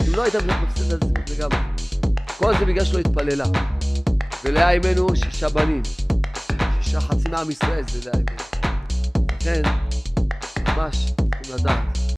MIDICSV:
0, 0, Header, 1, 3, 480
1, 0, Start_track
1, 0, Time_signature, 4, 2, 24, 8
1, 0, Tempo, 508475
1, 11478, End_track
2, 0, Start_track
2, 0, Title_t, "Analog synth bass"
2, 0, Program_c, 0, 38
2, 372, Note_on_c, 0, 30, 85
2, 665, Note_off_c, 0, 30, 0
2, 719, Note_on_c, 0, 37, 104
2, 892, Note_off_c, 0, 37, 0
2, 959, Note_on_c, 0, 37, 89
2, 1132, Note_off_c, 0, 37, 0
2, 1199, Note_on_c, 0, 28, 83
2, 1745, Note_off_c, 0, 28, 0
2, 1812, Note_on_c, 0, 30, 107
2, 1886, Note_off_c, 0, 30, 0
2, 1919, Note_on_c, 0, 30, 99
2, 2011, Note_off_c, 0, 30, 0
2, 2293, Note_on_c, 0, 30, 87
2, 2586, Note_off_c, 0, 30, 0
2, 2639, Note_on_c, 0, 37, 110
2, 2812, Note_off_c, 0, 37, 0
2, 3252, Note_on_c, 0, 42, 91
2, 3409, Note_off_c, 0, 42, 0
2, 3492, Note_on_c, 0, 37, 101
2, 3565, Note_off_c, 0, 37, 0
2, 3599, Note_on_c, 0, 37, 96
2, 3772, Note_off_c, 0, 37, 0
2, 3839, Note_on_c, 0, 30, 101
2, 3930, Note_off_c, 0, 30, 0
2, 4212, Note_on_c, 0, 30, 91
2, 4505, Note_off_c, 0, 30, 0
2, 4559, Note_on_c, 0, 37, 104
2, 4732, Note_off_c, 0, 37, 0
2, 4799, Note_on_c, 0, 37, 88
2, 4972, Note_off_c, 0, 37, 0
2, 5039, Note_on_c, 0, 28, 80
2, 5585, Note_off_c, 0, 28, 0
2, 5652, Note_on_c, 0, 30, 108
2, 5726, Note_off_c, 0, 30, 0
2, 5759, Note_on_c, 0, 30, 100
2, 5850, Note_off_c, 0, 30, 0
2, 6132, Note_on_c, 0, 30, 89
2, 6425, Note_off_c, 0, 30, 0
2, 6479, Note_on_c, 0, 37, 106
2, 6652, Note_off_c, 0, 37, 0
2, 7439, Note_on_c, 0, 28, 102
2, 7530, Note_off_c, 0, 28, 0
2, 7679, Note_on_c, 0, 28, 99
2, 7770, Note_off_c, 0, 28, 0
2, 8052, Note_on_c, 0, 28, 90
2, 8345, Note_off_c, 0, 28, 0
2, 8399, Note_on_c, 0, 35, 105
2, 8572, Note_off_c, 0, 35, 0
2, 8639, Note_on_c, 0, 35, 91
2, 8812, Note_off_c, 0, 35, 0
2, 8879, Note_on_c, 0, 35, 86
2, 9425, Note_off_c, 0, 35, 0
2, 9492, Note_on_c, 0, 28, 104
2, 9565, Note_off_c, 0, 28, 0
2, 9599, Note_on_c, 0, 28, 100
2, 9690, Note_off_c, 0, 28, 0
2, 9972, Note_on_c, 0, 28, 87
2, 10265, Note_off_c, 0, 28, 0
2, 10318, Note_on_c, 0, 35, 108
2, 10491, Note_off_c, 0, 35, 0
2, 10932, Note_on_c, 0, 40, 92
2, 11088, Note_off_c, 0, 40, 0
2, 11172, Note_on_c, 0, 35, 100
2, 11246, Note_off_c, 0, 35, 0
2, 11279, Note_on_c, 0, 35, 97
2, 11452, Note_off_c, 0, 35, 0
2, 11478, End_track
3, 0, Start_track
3, 0, Title_t, "Drums"
3, 0, Note_on_c, 9, 36, 116
3, 0, Note_on_c, 9, 42, 53
3, 0, Note_on_c, 9, 49, 103
3, 94, Note_off_c, 9, 36, 0
3, 94, Note_off_c, 9, 42, 0
3, 94, Note_off_c, 9, 49, 0
3, 132, Note_on_c, 9, 26, 70
3, 227, Note_off_c, 9, 26, 0
3, 235, Note_on_c, 9, 39, 41
3, 239, Note_on_c, 9, 46, 114
3, 329, Note_off_c, 9, 39, 0
3, 334, Note_off_c, 9, 46, 0
3, 372, Note_on_c, 9, 26, 82
3, 372, Note_on_c, 9, 42, 70
3, 467, Note_off_c, 9, 26, 0
3, 467, Note_off_c, 9, 42, 0
3, 475, Note_on_c, 9, 39, 126
3, 479, Note_on_c, 9, 36, 125
3, 479, Note_on_c, 9, 42, 58
3, 570, Note_off_c, 9, 39, 0
3, 574, Note_off_c, 9, 36, 0
3, 574, Note_off_c, 9, 42, 0
3, 719, Note_on_c, 9, 46, 108
3, 813, Note_off_c, 9, 46, 0
3, 852, Note_on_c, 9, 42, 70
3, 947, Note_off_c, 9, 42, 0
3, 959, Note_on_c, 9, 36, 125
3, 959, Note_on_c, 9, 42, 55
3, 1054, Note_off_c, 9, 36, 0
3, 1054, Note_off_c, 9, 42, 0
3, 1092, Note_on_c, 9, 26, 85
3, 1187, Note_off_c, 9, 26, 0
3, 1199, Note_on_c, 9, 46, 112
3, 1294, Note_off_c, 9, 46, 0
3, 1332, Note_on_c, 9, 42, 68
3, 1427, Note_off_c, 9, 42, 0
3, 1435, Note_on_c, 9, 39, 124
3, 1439, Note_on_c, 9, 36, 119
3, 1439, Note_on_c, 9, 42, 56
3, 1529, Note_off_c, 9, 39, 0
3, 1534, Note_off_c, 9, 36, 0
3, 1534, Note_off_c, 9, 42, 0
3, 1679, Note_on_c, 9, 46, 107
3, 1774, Note_off_c, 9, 46, 0
3, 1813, Note_on_c, 9, 42, 69
3, 1907, Note_off_c, 9, 42, 0
3, 1919, Note_on_c, 9, 36, 120
3, 1919, Note_on_c, 9, 42, 52
3, 2014, Note_off_c, 9, 36, 0
3, 2014, Note_off_c, 9, 42, 0
3, 2052, Note_on_c, 9, 26, 70
3, 2147, Note_off_c, 9, 26, 0
3, 2155, Note_on_c, 9, 39, 41
3, 2159, Note_on_c, 9, 46, 116
3, 2249, Note_off_c, 9, 39, 0
3, 2254, Note_off_c, 9, 46, 0
3, 2292, Note_on_c, 9, 26, 78
3, 2292, Note_on_c, 9, 42, 70
3, 2293, Note_on_c, 9, 36, 63
3, 2387, Note_off_c, 9, 26, 0
3, 2387, Note_off_c, 9, 36, 0
3, 2387, Note_off_c, 9, 42, 0
3, 2395, Note_on_c, 9, 39, 127
3, 2399, Note_on_c, 9, 36, 126
3, 2399, Note_on_c, 9, 42, 55
3, 2489, Note_off_c, 9, 39, 0
3, 2494, Note_off_c, 9, 36, 0
3, 2494, Note_off_c, 9, 42, 0
3, 2639, Note_on_c, 9, 46, 108
3, 2734, Note_off_c, 9, 46, 0
3, 2773, Note_on_c, 9, 42, 69
3, 2867, Note_off_c, 9, 42, 0
3, 2879, Note_on_c, 9, 36, 127
3, 2880, Note_on_c, 9, 42, 53
3, 2974, Note_off_c, 9, 36, 0
3, 2974, Note_off_c, 9, 42, 0
3, 3013, Note_on_c, 9, 26, 80
3, 3107, Note_off_c, 9, 26, 0
3, 3119, Note_on_c, 9, 46, 109
3, 3214, Note_off_c, 9, 46, 0
3, 3253, Note_on_c, 9, 42, 65
3, 3347, Note_off_c, 9, 42, 0
3, 3355, Note_on_c, 9, 39, 127
3, 3359, Note_on_c, 9, 36, 125
3, 3359, Note_on_c, 9, 42, 56
3, 3449, Note_off_c, 9, 39, 0
3, 3454, Note_off_c, 9, 36, 0
3, 3454, Note_off_c, 9, 42, 0
3, 3599, Note_on_c, 9, 46, 111
3, 3694, Note_off_c, 9, 46, 0
3, 3732, Note_on_c, 9, 42, 68
3, 3827, Note_off_c, 9, 42, 0
3, 3839, Note_on_c, 9, 36, 127
3, 3839, Note_on_c, 9, 42, 51
3, 3934, Note_off_c, 9, 36, 0
3, 3934, Note_off_c, 9, 42, 0
3, 3973, Note_on_c, 9, 26, 66
3, 4067, Note_off_c, 9, 26, 0
3, 4075, Note_on_c, 9, 39, 42
3, 4079, Note_on_c, 9, 46, 116
3, 4169, Note_off_c, 9, 39, 0
3, 4174, Note_off_c, 9, 46, 0
3, 4212, Note_on_c, 9, 26, 74
3, 4212, Note_on_c, 9, 42, 63
3, 4307, Note_off_c, 9, 26, 0
3, 4307, Note_off_c, 9, 42, 0
3, 4315, Note_on_c, 9, 39, 126
3, 4319, Note_on_c, 9, 36, 127
3, 4319, Note_on_c, 9, 42, 53
3, 4409, Note_off_c, 9, 39, 0
3, 4413, Note_off_c, 9, 42, 0
3, 4414, Note_off_c, 9, 36, 0
3, 4559, Note_on_c, 9, 46, 114
3, 4653, Note_off_c, 9, 46, 0
3, 4692, Note_on_c, 9, 42, 63
3, 4786, Note_off_c, 9, 42, 0
3, 4799, Note_on_c, 9, 36, 127
3, 4799, Note_on_c, 9, 42, 52
3, 4893, Note_off_c, 9, 42, 0
3, 4894, Note_off_c, 9, 36, 0
3, 4932, Note_on_c, 9, 26, 84
3, 5027, Note_off_c, 9, 26, 0
3, 5039, Note_on_c, 9, 46, 115
3, 5133, Note_off_c, 9, 46, 0
3, 5172, Note_on_c, 9, 42, 67
3, 5267, Note_off_c, 9, 42, 0
3, 5275, Note_on_c, 9, 39, 122
3, 5279, Note_on_c, 9, 36, 125
3, 5279, Note_on_c, 9, 42, 52
3, 5369, Note_off_c, 9, 39, 0
3, 5373, Note_off_c, 9, 42, 0
3, 5374, Note_off_c, 9, 36, 0
3, 5519, Note_on_c, 9, 46, 109
3, 5614, Note_off_c, 9, 46, 0
3, 5652, Note_on_c, 9, 42, 64
3, 5747, Note_off_c, 9, 42, 0
3, 5759, Note_on_c, 9, 36, 117
3, 5759, Note_on_c, 9, 42, 49
3, 5854, Note_off_c, 9, 36, 0
3, 5854, Note_off_c, 9, 42, 0
3, 5892, Note_on_c, 9, 26, 68
3, 5987, Note_off_c, 9, 26, 0
3, 5995, Note_on_c, 9, 39, 38
3, 5999, Note_on_c, 9, 46, 114
3, 6089, Note_off_c, 9, 39, 0
3, 6094, Note_off_c, 9, 46, 0
3, 6132, Note_on_c, 9, 26, 81
3, 6132, Note_on_c, 9, 36, 65
3, 6132, Note_on_c, 9, 42, 65
3, 6226, Note_off_c, 9, 26, 0
3, 6226, Note_off_c, 9, 42, 0
3, 6227, Note_off_c, 9, 36, 0
3, 6235, Note_on_c, 9, 39, 118
3, 6239, Note_on_c, 9, 36, 127
3, 6239, Note_on_c, 9, 42, 50
3, 6329, Note_off_c, 9, 39, 0
3, 6333, Note_off_c, 9, 42, 0
3, 6334, Note_off_c, 9, 36, 0
3, 6479, Note_on_c, 9, 46, 114
3, 6573, Note_off_c, 9, 46, 0
3, 6612, Note_on_c, 9, 42, 64
3, 6706, Note_off_c, 9, 42, 0
3, 6719, Note_on_c, 9, 36, 126
3, 6719, Note_on_c, 9, 42, 50
3, 6813, Note_off_c, 9, 42, 0
3, 6814, Note_off_c, 9, 36, 0
3, 6852, Note_on_c, 9, 26, 80
3, 6946, Note_off_c, 9, 26, 0
3, 6959, Note_on_c, 9, 46, 110
3, 7053, Note_off_c, 9, 46, 0
3, 7092, Note_on_c, 9, 42, 64
3, 7186, Note_off_c, 9, 42, 0
3, 7195, Note_on_c, 9, 39, 116
3, 7199, Note_on_c, 9, 36, 125
3, 7199, Note_on_c, 9, 42, 51
3, 7289, Note_off_c, 9, 39, 0
3, 7293, Note_off_c, 9, 42, 0
3, 7294, Note_off_c, 9, 36, 0
3, 7439, Note_on_c, 9, 46, 110
3, 7533, Note_off_c, 9, 46, 0
3, 7572, Note_on_c, 9, 42, 65
3, 7667, Note_off_c, 9, 42, 0
3, 7679, Note_on_c, 9, 36, 119
3, 7679, Note_on_c, 9, 42, 48
3, 7773, Note_off_c, 9, 42, 0
3, 7774, Note_off_c, 9, 36, 0
3, 7812, Note_on_c, 9, 26, 72
3, 7907, Note_off_c, 9, 26, 0
3, 7915, Note_on_c, 9, 39, 37
3, 7919, Note_on_c, 9, 46, 114
3, 8009, Note_off_c, 9, 39, 0
3, 8014, Note_off_c, 9, 46, 0
3, 8053, Note_on_c, 9, 26, 81
3, 8053, Note_on_c, 9, 42, 64
3, 8147, Note_off_c, 9, 26, 0
3, 8147, Note_off_c, 9, 42, 0
3, 8155, Note_on_c, 9, 39, 121
3, 8159, Note_on_c, 9, 36, 124
3, 8160, Note_on_c, 9, 42, 53
3, 8250, Note_off_c, 9, 39, 0
3, 8254, Note_off_c, 9, 36, 0
3, 8254, Note_off_c, 9, 42, 0
3, 8399, Note_on_c, 9, 46, 111
3, 8494, Note_off_c, 9, 46, 0
3, 8533, Note_on_c, 9, 42, 62
3, 8627, Note_off_c, 9, 42, 0
3, 8639, Note_on_c, 9, 36, 121
3, 8639, Note_on_c, 9, 42, 48
3, 8734, Note_off_c, 9, 36, 0
3, 8734, Note_off_c, 9, 42, 0
3, 8772, Note_on_c, 9, 26, 85
3, 8867, Note_off_c, 9, 26, 0
3, 8879, Note_on_c, 9, 46, 109
3, 8974, Note_off_c, 9, 46, 0
3, 9012, Note_on_c, 9, 42, 66
3, 9107, Note_off_c, 9, 42, 0
3, 9115, Note_on_c, 9, 39, 116
3, 9119, Note_on_c, 9, 36, 123
3, 9119, Note_on_c, 9, 42, 51
3, 9209, Note_off_c, 9, 39, 0
3, 9213, Note_off_c, 9, 42, 0
3, 9214, Note_off_c, 9, 36, 0
3, 9359, Note_on_c, 9, 46, 105
3, 9453, Note_off_c, 9, 46, 0
3, 9492, Note_on_c, 9, 42, 62
3, 9587, Note_off_c, 9, 42, 0
3, 9599, Note_on_c, 9, 36, 113
3, 9599, Note_on_c, 9, 42, 51
3, 9694, Note_off_c, 9, 36, 0
3, 9694, Note_off_c, 9, 42, 0
3, 9732, Note_on_c, 9, 26, 73
3, 9827, Note_off_c, 9, 26, 0
3, 9835, Note_on_c, 9, 39, 37
3, 9839, Note_on_c, 9, 46, 110
3, 9929, Note_off_c, 9, 39, 0
3, 9933, Note_off_c, 9, 46, 0
3, 9972, Note_on_c, 9, 26, 84
3, 9972, Note_on_c, 9, 36, 60
3, 9972, Note_on_c, 9, 42, 66
3, 10066, Note_off_c, 9, 26, 0
3, 10066, Note_off_c, 9, 42, 0
3, 10067, Note_off_c, 9, 36, 0
3, 10075, Note_on_c, 9, 39, 120
3, 10079, Note_on_c, 9, 36, 119
3, 10079, Note_on_c, 9, 42, 53
3, 10169, Note_off_c, 9, 39, 0
3, 10173, Note_off_c, 9, 42, 0
3, 10174, Note_off_c, 9, 36, 0
3, 10319, Note_on_c, 9, 46, 104
3, 10413, Note_off_c, 9, 46, 0
3, 10452, Note_on_c, 9, 42, 66
3, 10547, Note_off_c, 9, 42, 0
3, 10559, Note_on_c, 9, 36, 126
3, 10559, Note_on_c, 9, 42, 53
3, 10654, Note_off_c, 9, 36, 0
3, 10654, Note_off_c, 9, 42, 0
3, 10692, Note_on_c, 9, 26, 89
3, 10787, Note_off_c, 9, 26, 0
3, 10799, Note_on_c, 9, 46, 109
3, 10894, Note_off_c, 9, 46, 0
3, 10932, Note_on_c, 9, 42, 64
3, 11027, Note_off_c, 9, 42, 0
3, 11035, Note_on_c, 9, 39, 117
3, 11039, Note_on_c, 9, 36, 114
3, 11039, Note_on_c, 9, 42, 55
3, 11129, Note_off_c, 9, 39, 0
3, 11134, Note_off_c, 9, 36, 0
3, 11134, Note_off_c, 9, 42, 0
3, 11279, Note_on_c, 9, 46, 101
3, 11374, Note_off_c, 9, 46, 0
3, 11412, Note_on_c, 9, 42, 66
3, 11478, Note_off_c, 9, 42, 0
3, 11478, End_track
0, 0, End_of_file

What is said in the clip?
אם לא הייתה מפסידה את הזיווג לגמרי. כל זה בגלל שלא התפללה. ולאה אימנו שישה בנים. שישה חצי מעם ישראל זה לאה אימנו. אז לכן, ממש צריכים לדעת,